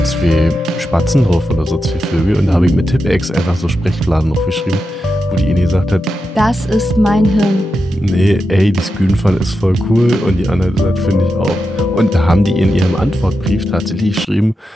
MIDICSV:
0, 0, Header, 1, 5, 480
1, 0, Start_track
1, 0, Key_signature, 0, "major"
1, 0, Tempo, 674157
1, 1907, Time_signature, 4, 2, 24, 8
1, 10144, End_track
2, 0, Start_track
2, 0, Title_t, "Reed electric piano"
2, 0, Program_c, 0, 4
2, 0, Note_on_c, 0, 47, 45
2, 0, Note_on_c, 0, 52, 50
2, 0, Note_on_c, 0, 62, 52
2, 0, Note_on_c, 0, 74, 94
2, 106, Control_c, 0, 64, 127
2, 217, Note_on_c, 0, 72, 91
2, 230, Note_off_c, 0, 74, 0
2, 705, Note_on_c, 0, 71, 82
2, 717, Note_off_c, 0, 72, 0
2, 1190, Note_on_c, 0, 67, 76
2, 1200, Note_off_c, 0, 71, 0
2, 1640, Note_off_c, 0, 67, 0
2, 1879, Note_off_c, 0, 52, 0
2, 1881, Note_off_c, 0, 47, 0
2, 1882, Note_off_c, 0, 62, 0
2, 1910, Note_on_c, 0, 52, 49
2, 1914, Note_on_c, 0, 59, 45
2, 1918, Note_on_c, 0, 62, 57
2, 3108, Note_on_c, 0, 71, 88
2, 3589, Note_on_c, 0, 74, 106
2, 3602, Note_off_c, 0, 71, 0
2, 3800, Note_off_c, 0, 52, 0
2, 3802, Note_off_c, 0, 59, 0
2, 3804, Note_off_c, 0, 62, 0
2, 3823, Note_on_c, 0, 52, 50
2, 3832, Note_on_c, 0, 59, 44
2, 3834, Note_on_c, 0, 62, 58
2, 4152, Note_off_c, 0, 52, 0
2, 4157, Note_off_c, 0, 59, 0
2, 4158, Note_off_c, 0, 62, 0
2, 4785, Note_on_c, 0, 71, 81
2, 4824, Note_off_c, 0, 74, 0
2, 5028, Note_on_c, 0, 69, 79
2, 5033, Note_off_c, 0, 71, 0
2, 5037, Note_on_c, 0, 52, 48
2, 5041, Note_on_c, 0, 59, 41
2, 5042, Note_on_c, 0, 62, 50
2, 5248, Note_off_c, 0, 52, 0
2, 5251, Note_off_c, 0, 59, 0
2, 5251, Note_off_c, 0, 62, 0
2, 5270, Note_on_c, 0, 67, 69
2, 5275, Note_off_c, 0, 69, 0
2, 5516, Control_c, 0, 64, 0
2, 5613, Note_off_c, 0, 67, 0
2, 5631, Control_c, 0, 64, 127
2, 5749, Note_on_c, 0, 55, 48
2, 5753, Note_on_c, 0, 57, 47
2, 5759, Note_on_c, 0, 64, 57
2, 6440, Note_off_c, 0, 55, 0
2, 6441, Note_off_c, 0, 57, 0
2, 6444, Note_off_c, 0, 64, 0
2, 6962, Note_on_c, 0, 55, 44
2, 6962, Note_on_c, 0, 57, 42
2, 6969, Note_on_c, 0, 64, 50
2, 7171, Note_off_c, 0, 55, 0
2, 7171, Note_off_c, 0, 57, 0
2, 7175, Note_off_c, 0, 64, 0
2, 7675, Note_on_c, 0, 55, 51
2, 7678, Note_on_c, 0, 57, 43
2, 7684, Note_on_c, 0, 64, 58
2, 7685, Note_on_c, 0, 74, 95
2, 7863, Note_on_c, 0, 71, 72
2, 7876, Note_off_c, 0, 74, 0
2, 7908, Note_off_c, 0, 71, 0
2, 7923, Note_on_c, 0, 72, 85
2, 8388, Note_off_c, 0, 55, 0
2, 8389, Note_off_c, 0, 57, 0
2, 8392, Note_on_c, 0, 71, 93
2, 8394, Note_off_c, 0, 64, 0
2, 8397, Note_on_c, 0, 55, 45
2, 8398, Note_on_c, 0, 57, 43
2, 8403, Note_on_c, 0, 64, 46
2, 8409, Note_off_c, 0, 72, 0
2, 8608, Note_off_c, 0, 55, 0
2, 8609, Note_off_c, 0, 57, 0
2, 8612, Note_off_c, 0, 64, 0
2, 8863, Note_on_c, 0, 67, 72
2, 8884, Note_off_c, 0, 71, 0
2, 9316, Note_off_c, 0, 67, 0
2, 9592, Note_on_c, 0, 55, 54
2, 9599, Note_on_c, 0, 57, 48
2, 9599, Note_on_c, 0, 64, 54
2, 10144, Note_off_c, 0, 55, 0
2, 10144, Note_off_c, 0, 57, 0
2, 10144, Note_off_c, 0, 64, 0
2, 10144, End_track
3, 0, Start_track
3, 0, Title_t, "Fingered electric bass"
3, 0, Program_c, 1, 33
3, 0, Note_on_c, 1, 36, 85
3, 367, Note_off_c, 1, 36, 0
3, 710, Note_on_c, 1, 33, 79
3, 1291, Note_off_c, 1, 33, 0
3, 1669, Note_on_c, 1, 31, 78
3, 1858, Note_off_c, 1, 31, 0
3, 1902, Note_on_c, 1, 36, 89
3, 2285, Note_off_c, 1, 36, 0
3, 2630, Note_on_c, 1, 33, 76
3, 3211, Note_off_c, 1, 33, 0
3, 3587, Note_on_c, 1, 31, 86
3, 3778, Note_off_c, 1, 31, 0
3, 3827, Note_on_c, 1, 36, 95
3, 4208, Note_off_c, 1, 36, 0
3, 4554, Note_on_c, 1, 35, 77
3, 5133, Note_off_c, 1, 35, 0
3, 5513, Note_on_c, 1, 29, 93
3, 6082, Note_off_c, 1, 29, 0
3, 6477, Note_on_c, 1, 33, 76
3, 7054, Note_off_c, 1, 33, 0
3, 7435, Note_on_c, 1, 36, 73
3, 7622, Note_off_c, 1, 36, 0
3, 7669, Note_on_c, 1, 29, 91
3, 8491, Note_off_c, 1, 29, 0
3, 9356, Note_on_c, 1, 36, 87
3, 9587, Note_off_c, 1, 36, 0
3, 9587, Note_on_c, 1, 29, 98
3, 10144, Note_off_c, 1, 29, 0
3, 10144, End_track
4, 0, Start_track
4, 0, Title_t, "Muted fingered electric bass strokes"
4, 601, Note_on_c, 9, 29, 42
4, 672, Note_off_c, 9, 29, 0
4, 2521, Note_on_c, 9, 29, 42
4, 2592, Note_off_c, 9, 29, 0
4, 4444, Note_on_c, 9, 29, 43
4, 4515, Note_off_c, 9, 29, 0
4, 6365, Note_on_c, 9, 29, 44
4, 6436, Note_off_c, 9, 29, 0
4, 10144, End_track
5, 0, Start_track
5, 0, Title_t, "Drums"
5, 120, Note_on_c, 9, 42, 29
5, 191, Note_off_c, 9, 42, 0
5, 222, Note_on_c, 9, 42, 63
5, 293, Note_off_c, 9, 42, 0
5, 359, Note_on_c, 9, 42, 41
5, 431, Note_off_c, 9, 42, 0
5, 463, Note_on_c, 9, 42, 72
5, 485, Note_on_c, 9, 38, 102
5, 534, Note_off_c, 9, 42, 0
5, 556, Note_off_c, 9, 38, 0
5, 602, Note_on_c, 9, 42, 32
5, 674, Note_off_c, 9, 42, 0
5, 708, Note_on_c, 9, 36, 73
5, 709, Note_on_c, 9, 42, 60
5, 780, Note_off_c, 9, 36, 0
5, 780, Note_off_c, 9, 42, 0
5, 839, Note_on_c, 9, 42, 38
5, 856, Note_on_c, 9, 38, 28
5, 910, Note_off_c, 9, 42, 0
5, 928, Note_off_c, 9, 38, 0
5, 944, Note_on_c, 9, 42, 78
5, 1015, Note_off_c, 9, 42, 0
5, 1071, Note_on_c, 9, 36, 84
5, 1077, Note_on_c, 9, 42, 30
5, 1143, Note_off_c, 9, 36, 0
5, 1148, Note_off_c, 9, 42, 0
5, 1184, Note_on_c, 9, 42, 63
5, 1256, Note_off_c, 9, 42, 0
5, 1316, Note_on_c, 9, 36, 83
5, 1321, Note_on_c, 9, 42, 37
5, 1334, Note_on_c, 9, 38, 30
5, 1387, Note_off_c, 9, 36, 0
5, 1392, Note_off_c, 9, 42, 0
5, 1406, Note_off_c, 9, 38, 0
5, 1424, Note_on_c, 9, 42, 82
5, 1447, Note_on_c, 9, 38, 95
5, 1495, Note_off_c, 9, 42, 0
5, 1518, Note_off_c, 9, 38, 0
5, 1556, Note_on_c, 9, 36, 87
5, 1559, Note_on_c, 9, 42, 32
5, 1628, Note_off_c, 9, 36, 0
5, 1630, Note_off_c, 9, 42, 0
5, 1672, Note_on_c, 9, 46, 47
5, 1743, Note_off_c, 9, 46, 0
5, 1794, Note_on_c, 9, 42, 46
5, 1865, Note_off_c, 9, 42, 0
5, 1900, Note_on_c, 9, 36, 100
5, 1909, Note_on_c, 9, 42, 84
5, 1972, Note_off_c, 9, 36, 0
5, 1981, Note_off_c, 9, 42, 0
5, 2041, Note_on_c, 9, 42, 33
5, 2112, Note_off_c, 9, 42, 0
5, 2136, Note_on_c, 9, 42, 64
5, 2207, Note_off_c, 9, 42, 0
5, 2275, Note_on_c, 9, 42, 43
5, 2346, Note_off_c, 9, 42, 0
5, 2380, Note_on_c, 9, 42, 74
5, 2402, Note_on_c, 9, 38, 101
5, 2451, Note_off_c, 9, 42, 0
5, 2473, Note_off_c, 9, 38, 0
5, 2521, Note_on_c, 9, 42, 33
5, 2592, Note_off_c, 9, 42, 0
5, 2627, Note_on_c, 9, 42, 65
5, 2628, Note_on_c, 9, 36, 77
5, 2698, Note_off_c, 9, 42, 0
5, 2699, Note_off_c, 9, 36, 0
5, 2758, Note_on_c, 9, 42, 35
5, 2775, Note_on_c, 9, 38, 28
5, 2829, Note_off_c, 9, 42, 0
5, 2846, Note_off_c, 9, 38, 0
5, 2855, Note_on_c, 9, 36, 84
5, 2864, Note_on_c, 9, 42, 85
5, 2926, Note_off_c, 9, 36, 0
5, 2935, Note_off_c, 9, 42, 0
5, 2996, Note_on_c, 9, 42, 33
5, 3067, Note_off_c, 9, 42, 0
5, 3093, Note_on_c, 9, 36, 81
5, 3104, Note_on_c, 9, 42, 62
5, 3164, Note_off_c, 9, 36, 0
5, 3175, Note_off_c, 9, 42, 0
5, 3240, Note_on_c, 9, 42, 34
5, 3254, Note_on_c, 9, 38, 28
5, 3312, Note_off_c, 9, 42, 0
5, 3325, Note_off_c, 9, 38, 0
5, 3344, Note_on_c, 9, 42, 79
5, 3367, Note_on_c, 9, 38, 96
5, 3415, Note_off_c, 9, 42, 0
5, 3438, Note_off_c, 9, 38, 0
5, 3482, Note_on_c, 9, 42, 33
5, 3553, Note_off_c, 9, 42, 0
5, 3591, Note_on_c, 9, 46, 49
5, 3662, Note_off_c, 9, 46, 0
5, 3713, Note_on_c, 9, 42, 46
5, 3784, Note_off_c, 9, 42, 0
5, 3823, Note_on_c, 9, 36, 99
5, 3827, Note_on_c, 9, 42, 89
5, 3894, Note_off_c, 9, 36, 0
5, 3898, Note_off_c, 9, 42, 0
5, 3962, Note_on_c, 9, 42, 32
5, 4034, Note_off_c, 9, 42, 0
5, 4057, Note_on_c, 9, 42, 63
5, 4128, Note_off_c, 9, 42, 0
5, 4198, Note_on_c, 9, 42, 44
5, 4269, Note_off_c, 9, 42, 0
5, 4300, Note_on_c, 9, 42, 71
5, 4322, Note_on_c, 9, 38, 103
5, 4371, Note_off_c, 9, 42, 0
5, 4393, Note_off_c, 9, 38, 0
5, 4445, Note_on_c, 9, 42, 32
5, 4516, Note_off_c, 9, 42, 0
5, 4549, Note_on_c, 9, 42, 60
5, 4552, Note_on_c, 9, 36, 78
5, 4620, Note_off_c, 9, 42, 0
5, 4623, Note_off_c, 9, 36, 0
5, 4682, Note_on_c, 9, 42, 38
5, 4700, Note_on_c, 9, 38, 30
5, 4753, Note_off_c, 9, 42, 0
5, 4771, Note_off_c, 9, 38, 0
5, 4787, Note_on_c, 9, 42, 78
5, 4858, Note_off_c, 9, 42, 0
5, 4916, Note_on_c, 9, 36, 80
5, 4918, Note_on_c, 9, 42, 29
5, 4988, Note_off_c, 9, 36, 0
5, 4989, Note_off_c, 9, 42, 0
5, 5027, Note_on_c, 9, 42, 64
5, 5098, Note_off_c, 9, 42, 0
5, 5161, Note_on_c, 9, 36, 80
5, 5163, Note_on_c, 9, 42, 36
5, 5177, Note_on_c, 9, 38, 29
5, 5233, Note_off_c, 9, 36, 0
5, 5234, Note_off_c, 9, 42, 0
5, 5248, Note_off_c, 9, 38, 0
5, 5265, Note_on_c, 9, 42, 83
5, 5288, Note_on_c, 9, 38, 91
5, 5336, Note_off_c, 9, 42, 0
5, 5359, Note_off_c, 9, 38, 0
5, 5407, Note_on_c, 9, 42, 32
5, 5478, Note_off_c, 9, 42, 0
5, 5508, Note_on_c, 9, 36, 90
5, 5513, Note_on_c, 9, 46, 48
5, 5579, Note_off_c, 9, 36, 0
5, 5584, Note_off_c, 9, 46, 0
5, 5637, Note_on_c, 9, 42, 44
5, 5708, Note_off_c, 9, 42, 0
5, 5752, Note_on_c, 9, 42, 88
5, 5823, Note_off_c, 9, 42, 0
5, 5886, Note_on_c, 9, 42, 31
5, 5957, Note_off_c, 9, 42, 0
5, 5983, Note_on_c, 9, 42, 63
5, 6054, Note_off_c, 9, 42, 0
5, 6123, Note_on_c, 9, 42, 45
5, 6195, Note_off_c, 9, 42, 0
5, 6227, Note_on_c, 9, 42, 68
5, 6250, Note_on_c, 9, 38, 103
5, 6298, Note_off_c, 9, 42, 0
5, 6321, Note_off_c, 9, 38, 0
5, 6370, Note_on_c, 9, 42, 32
5, 6441, Note_off_c, 9, 42, 0
5, 6475, Note_on_c, 9, 36, 77
5, 6475, Note_on_c, 9, 42, 65
5, 6546, Note_off_c, 9, 36, 0
5, 6546, Note_off_c, 9, 42, 0
5, 6602, Note_on_c, 9, 42, 37
5, 6620, Note_on_c, 9, 38, 29
5, 6674, Note_off_c, 9, 42, 0
5, 6691, Note_off_c, 9, 38, 0
5, 6701, Note_on_c, 9, 36, 86
5, 6708, Note_on_c, 9, 42, 77
5, 6772, Note_off_c, 9, 36, 0
5, 6779, Note_off_c, 9, 42, 0
5, 6838, Note_on_c, 9, 42, 31
5, 6909, Note_off_c, 9, 42, 0
5, 6939, Note_on_c, 9, 36, 81
5, 6951, Note_on_c, 9, 42, 68
5, 7010, Note_off_c, 9, 36, 0
5, 7022, Note_off_c, 9, 42, 0
5, 7088, Note_on_c, 9, 42, 36
5, 7102, Note_on_c, 9, 38, 30
5, 7159, Note_off_c, 9, 42, 0
5, 7173, Note_off_c, 9, 38, 0
5, 7186, Note_on_c, 9, 42, 84
5, 7210, Note_on_c, 9, 38, 93
5, 7257, Note_off_c, 9, 42, 0
5, 7281, Note_off_c, 9, 38, 0
5, 7323, Note_on_c, 9, 36, 84
5, 7325, Note_on_c, 9, 42, 30
5, 7394, Note_off_c, 9, 36, 0
5, 7396, Note_off_c, 9, 42, 0
5, 7436, Note_on_c, 9, 42, 68
5, 7507, Note_off_c, 9, 42, 0
5, 7562, Note_on_c, 9, 42, 47
5, 7633, Note_off_c, 9, 42, 0
5, 7667, Note_on_c, 9, 36, 98
5, 7674, Note_on_c, 9, 42, 89
5, 7738, Note_off_c, 9, 36, 0
5, 7746, Note_off_c, 9, 42, 0
5, 7810, Note_on_c, 9, 42, 31
5, 7881, Note_off_c, 9, 42, 0
5, 7907, Note_on_c, 9, 42, 60
5, 7978, Note_off_c, 9, 42, 0
5, 8045, Note_on_c, 9, 42, 42
5, 8116, Note_off_c, 9, 42, 0
5, 8150, Note_on_c, 9, 42, 71
5, 8172, Note_on_c, 9, 38, 104
5, 8221, Note_off_c, 9, 42, 0
5, 8243, Note_off_c, 9, 38, 0
5, 8289, Note_on_c, 9, 42, 33
5, 8360, Note_off_c, 9, 42, 0
5, 8392, Note_on_c, 9, 42, 62
5, 8393, Note_on_c, 9, 36, 73
5, 8463, Note_off_c, 9, 42, 0
5, 8465, Note_off_c, 9, 36, 0
5, 8525, Note_on_c, 9, 42, 40
5, 8542, Note_on_c, 9, 38, 29
5, 8596, Note_off_c, 9, 42, 0
5, 8613, Note_off_c, 9, 38, 0
5, 8630, Note_on_c, 9, 42, 79
5, 8701, Note_off_c, 9, 42, 0
5, 8757, Note_on_c, 9, 36, 77
5, 8761, Note_on_c, 9, 42, 33
5, 8829, Note_off_c, 9, 36, 0
5, 8833, Note_off_c, 9, 42, 0
5, 8868, Note_on_c, 9, 42, 69
5, 8939, Note_off_c, 9, 42, 0
5, 9001, Note_on_c, 9, 36, 84
5, 9005, Note_on_c, 9, 42, 35
5, 9019, Note_on_c, 9, 38, 29
5, 9072, Note_off_c, 9, 36, 0
5, 9076, Note_off_c, 9, 42, 0
5, 9090, Note_off_c, 9, 38, 0
5, 9104, Note_on_c, 9, 42, 84
5, 9127, Note_on_c, 9, 38, 90
5, 9175, Note_off_c, 9, 42, 0
5, 9199, Note_off_c, 9, 38, 0
5, 9241, Note_on_c, 9, 36, 88
5, 9241, Note_on_c, 9, 42, 31
5, 9312, Note_off_c, 9, 36, 0
5, 9312, Note_off_c, 9, 42, 0
5, 9356, Note_on_c, 9, 46, 49
5, 9427, Note_off_c, 9, 46, 0
5, 9479, Note_on_c, 9, 42, 47
5, 9550, Note_off_c, 9, 42, 0
5, 9585, Note_on_c, 9, 36, 103
5, 9590, Note_on_c, 9, 42, 83
5, 9656, Note_off_c, 9, 36, 0
5, 9662, Note_off_c, 9, 42, 0
5, 9727, Note_on_c, 9, 42, 32
5, 9798, Note_off_c, 9, 42, 0
5, 9826, Note_on_c, 9, 42, 65
5, 9897, Note_off_c, 9, 42, 0
5, 9965, Note_on_c, 9, 42, 44
5, 10036, Note_off_c, 9, 42, 0
5, 10069, Note_on_c, 9, 42, 70
5, 10091, Note_on_c, 9, 38, 111
5, 10140, Note_off_c, 9, 42, 0
5, 10144, Note_off_c, 9, 38, 0
5, 10144, End_track
0, 0, End_of_file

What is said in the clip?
zwei Spatzen drauf oder so, zwei Vögel und da habe ich mit Tippex einfach so Sprechblasen noch geschrieben, wo die eine gesagt hat, Das ist mein Hirn. nee, ey, die Screenfun ist voll cool und die andere gesagt, finde ich auch. Und da haben die in ihrem Antwortbrief tatsächlich geschrieben,